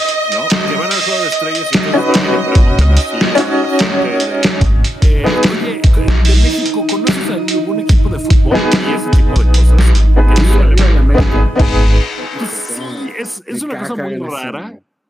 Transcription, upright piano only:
1.94 3.32 C#4 medium
1.94 3.32 D#4 medium
1.94 3.33 F#4 medium
1.98 3.34 B4 loud
3.35 4.57 C#4 loud
3.35 4.58 D#4 loud
3.35 4.59 F#4 medium
3.40 4.59 C#5 loud
5.23 5.45 B3 medium
5.23 5.46 D#4 medium
5.23 5.46 G#4 medium
5.23 5.47 B4 medium
8.51 9.89 B3 medium
8.51 9.90 D#4 medium
8.51 9.91 G#4 medium
8.56 9.91 B4 medium
10.16 10.54 B3 medium
10.16 10.55 D#4 medium
10.16 10.55 G#4 medium
10.16 10.55 B4 medium
11.14 11.41 B3 medium
11.14 11.42 D#4 medium
11.19 11.43 G#4 medium
11.19 11.45 B4 medium
11.55 11.88 B3 medium
11.55 11.90 D#4 medium
11.61 11.91 G#4 medium
11.61 11.92 B4 medium

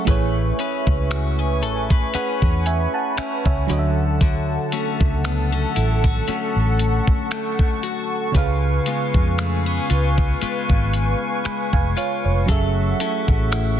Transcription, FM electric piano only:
0.05 3.64 A3 medium
0.05 3.65 E4 medium
0.05 3.65 G#4 medium
0.05 3.66 B4 medium
0.10 2.12 C#5 medium
2.14 2.63 F#5 medium
2.66 2.93 E5 medium
2.66 2.93 G#5 medium
2.94 3.17 F#5 medium
2.94 3.16 A5 medium
3.18 3.45 E5 medium
3.18 3.44 G#5 medium
3.46 3.70 C#5 medium
3.46 3.78 E5 medium
3.67 7.78 F#3 medium
3.67 7.79 D4 medium
3.67 7.79 F#4 medium
3.71 7.80 C#5 medium
3.71 3.78 D#5 medium
3.79 7.84 E5 medium
8.32 12.43 C#3 medium
8.32 12.44 C#4 medium
8.32 12.45 G#4 medium
8.36 12.45 B4 medium
8.36 11.42 F5 medium
11.46 11.72 G#5 medium
11.46 11.72 B5 medium
11.73 11.96 F5 medium
11.73 11.96 G#5 medium
11.97 12.24 C#5 medium
11.97 12.23 F5 medium
12.25 12.74 C#5 medium
12.46 13.79 F#3 medium
12.46 13.79 C#4 medium
12.46 13.79 G#4 medium
12.50 13.79 A4 medium
12.50 13.79 E5 medium

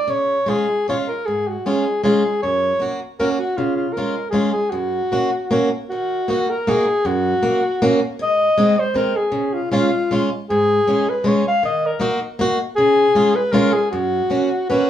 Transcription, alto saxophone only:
0.00 0.11 D5 medium
0.10 0.51 C#5 medium
0.49 0.87 G#4 medium
0.89 0.98 C#5 medium
1.08 1.27 A#4 medium
1.26 1.49 G#4 medium
1.48 1.68 F#4 medium
1.66 2.03 G#4 medium
2.03 2.40 G#4 medium
2.42 2.90 C#5 medium
3.20 3.29 A#4 medium
3.39 3.58 F#4 medium
3.57 3.76 F4 medium
3.76 3.94 F4 medium
3.93 4.30 A#4 medium
4.30 4.50 G#4 medium
4.52 4.72 G#4 medium
4.70 5.69 F#4 medium
5.89 6.51 F#4 medium
6.50 6.70 A#4 medium
6.69 7.08 G#4 medium
7.06 8.01 F#4 medium
8.22 8.81 D#5 loud
8.79 8.98 C5 medium
8.97 9.18 A#4 medium
9.16 9.55 G#4 medium
9.53 9.70 F4 medium
9.71 10.26 F4 medium
10.50 11.11 G#4 medium
11.09 11.29 B4 medium
11.28 11.47 C#5 medium
11.48 11.63 F5 medium
11.65 11.88 D#5 medium
11.86 12.23 A#4 medium
12.76 13.37 G#4 loud
13.35 13.53 B4 medium
13.52 13.74 A#4 medium
13.72 13.90 G#4 medium
13.91 14.65 F#4 medium
14.69 14.90 B4 medium

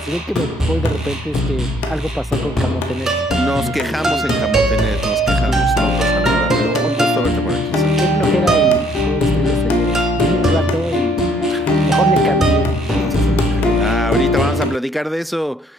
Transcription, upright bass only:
0.00 0.54 D#2 loud
0.60 1.30 D#2 loud
1.34 2.51 A#1 medium
2.56 3.27 F2 loud
3.30 4.47 D#2 loud
4.54 5.00 A#1 medium
5.03 5.26 A1 medium
5.27 6.44 A#1 medium
6.50 7.20 A#2 medium
7.24 8.41 D#2 loud
8.47 8.93 D#2 medium
8.97 9.20 C2 medium
9.21 10.38 A#1 loud
10.44 11.14 F2 loud
11.18 12.34 D#2 medium
12.40 12.86 D#2 loud
12.90 13.13 C2 medium
13.14 14.31 A#1 medium
14.37 14.76 F2 medium

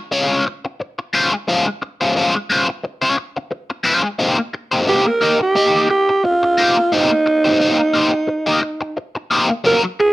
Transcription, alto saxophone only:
4.89 5.09 G4 loud
5.08 5.41 A#4 loud
5.42 5.87 G4 loud
5.90 6.26 G4 medium
6.24 6.95 F4 loud
6.93 8.97 D#4 loud
9.67 9.81 A#4 loud
10.00 10.13 G#4 loud

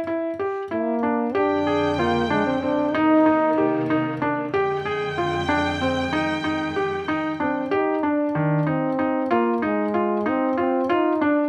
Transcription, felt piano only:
0.07 0.30 E4 medium
0.39 0.62 G4 medium
0.71 0.94 E4 medium
1.03 1.26 D4 medium
1.35 1.57 G4 medium
1.67 1.89 G#4 medium
1.99 2.22 F4 medium
2.30 2.53 D4 medium
2.63 2.85 C4 medium
2.94 3.17 D#4 medium
3.26 3.49 D#4 medium
3.58 3.80 G4 medium
3.90 4.13 D#4 medium
4.22 4.44 D4 medium
4.54 4.76 G4 medium
4.85 5.08 G#4 medium
5.18 5.40 F4 medium
5.49 5.71 D4 medium
5.81 6.04 C4 medium
6.13 6.35 D#4 medium
6.44 6.67 D#4 medium
6.76 6.99 G4 medium
7.08 7.31 D#4 medium
7.40 7.62 D4 medium
7.71 7.94 G4 medium
8.03 8.26 D4 medium
8.35 8.58 D#3 medium
8.67 8.89 D#4 medium
8.99 9.21 D#4 medium
9.31 9.53 F4 medium
9.62 9.85 D#4 medium
9.94 10.17 F4 medium
10.26 10.48 D#4 medium
10.57 10.80 F4 medium
10.89 11.12 F4 medium
11.21 11.44 D4 medium

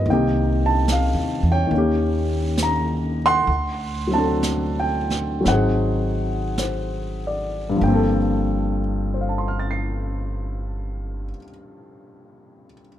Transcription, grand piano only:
0.00 0.24 B4 soft
0.08 1.74 C3 soft
0.08 1.66 D#3 soft
0.08 1.69 A#3 soft
0.08 1.69 D#5 soft
0.08 0.66 G5 medium
0.13 1.74 G4 soft
0.66 0.88 A5 medium
0.92 1.43 F5 medium
1.52 3.18 C#5 medium
1.52 2.64 G5 medium
1.67 3.45 D#3 soft
1.67 3.47 A#3 soft
1.74 3.49 C#4 soft
1.74 3.51 G4 medium
2.63 3.23 A#5 medium
3.26 5.12 F#5 medium
3.26 4.09 C6 loud
4.07 5.39 F#3 soft
4.07 5.43 C4 soft
4.14 5.46 D4 soft
4.14 4.73 A5 medium
4.19 5.48 A4 medium
4.80 5.43 G5 medium
5.41 7.79 F#3 medium
5.41 7.81 C4 soft
5.47 7.82 D#4 soft
5.47 6.58 C5 soft
5.47 6.54 F#5 medium
5.51 7.84 G#4 medium
6.59 7.58 C5 soft
7.27 8.16 D5 soft
7.69 11.24 G2 medium
7.76 11.30 F3 medium
7.82 11.36 A#3 medium
7.82 11.34 G5 medium
7.88 11.42 C4 medium
7.94 11.48 A4 medium
9.14 12.64 C5 soft
9.21 12.71 F5 soft
9.29 12.79 A5 soft
9.38 12.88 C6 soft
9.48 12.98 F6 soft
9.59 12.98 A6 soft
9.71 12.98 C7 soft

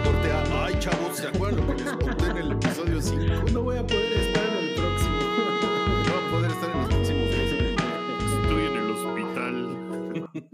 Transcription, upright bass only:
0.05 0.60 E1 loud
1.34 1.68 F#1 medium
2.20 muted upright bass stroke soft
2.44 2.58 G#1 medium
2.62 muted upright bass stroke medium
2.88 3.02 A1 medium
3.05 3.95 F#1 loud
4.76 5.11 F#1 medium
5.62 muted upright bass stroke soft
5.87 6.01 G#1 loud
6.06 muted upright bass stroke soft
6.31 6.45 A#1 medium
6.74 6.88 F1 medium
6.91 7.46 F#1 loud
8.19 8.54 G#1 loud

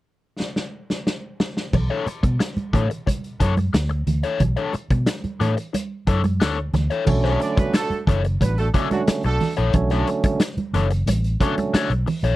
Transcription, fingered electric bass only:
1.73 1.88 B1 medium
2.06 muted fingered electric bass stroke soft
2.23 2.37 B2 medium
2.57 muted fingered electric bass stroke soft
2.73 2.88 A2 medium
3.40 3.69 F#2 medium
3.74 4.02 D2 medium
4.07 4.21 D2 medium
4.40 4.55 B1 medium
4.74 muted fingered electric bass stroke soft
4.90 5.05 B2 medium
5.24 muted fingered electric bass stroke soft
5.41 5.55 A2 medium
6.07 6.41 F#2 medium
6.41 6.69 D2 medium
6.74 6.88 D2 medium
7.07 7.36 B1 loud
7.58 muted fingered electric bass stroke soft
7.90 muted fingered electric bass stroke soft
8.07 8.36 F#1 loud
8.40 8.69 A1 medium
9.08 muted fingered electric bass stroke soft
9.24 9.38 B1 medium
9.58 9.72 A#1 medium
9.74 10.02 B1 medium
10.23 muted fingered electric bass stroke soft
10.57 muted fingered electric bass stroke soft
10.73 11.02 F#1 loud
11.06 11.35 A1 medium
11.73 muted fingered electric bass stroke soft
11.90 12.04 B1 medium
12.23 12.36 A#1 medium

